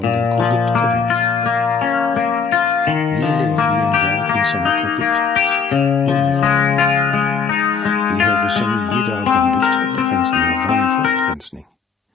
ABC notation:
X:1
M:4/4
L:1/8
Q:1/4=84
K:Bbdor
V:1 name="Clean electric guitar"
B,, F, B, F B, D B, F | E, F, B, G B, E B, G | D, F, A, F A, E A, F | A, A, C B C E C B |]